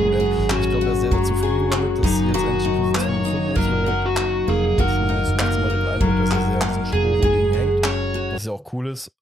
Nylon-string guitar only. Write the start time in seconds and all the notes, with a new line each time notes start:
Already playing: F#2 F#3 C#4 F#4 G#4
0.20 F#4
0.51 C#4
0.81 F#4
1.12 F#3
1.43 G#4
1.73 F#4
2.04 F#2
2.34 F#2 F#4
2.65 D#4
2.96 A#3
3.26 D#4
3.58 F#3
3.87 F#4
4.17 D#4
4.47 A#3
4.79 F#4
5.10 D#4
5.41 A#3
5.71 D#4
6.01 F#3
6.32 F#4
6.63 D#4
6.94 A#3
7.24 G#4
7.55 F#4
7.85 C#4
8.15 F#4